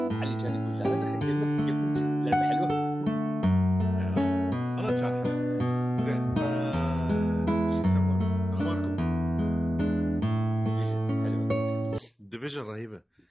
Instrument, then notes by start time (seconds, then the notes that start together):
nylon-string guitar
0.10 A2
0.48 C#4
0.84 C#4 G4
1.21 D3
1.58 A3
1.95 F#4
2.32 F#5
2.69 A4
3.06 A3
3.43 F#2
3.80 A3
4.16 A3 C#4
4.52 B2
4.88 B3
5.24 B3 D4
5.60 B2
5.98 A3
6.36 A3 D#4
6.73 E2
7.09 G#3
7.47 G#3 E4
7.84 F#2
8.20 A3
8.59 A3 D4
8.98 E2
9.38 G#3
9.79 G#3 D4
10.22 A2
10.66 A3
11.09 C#4
11.50 C#5
11.93 A4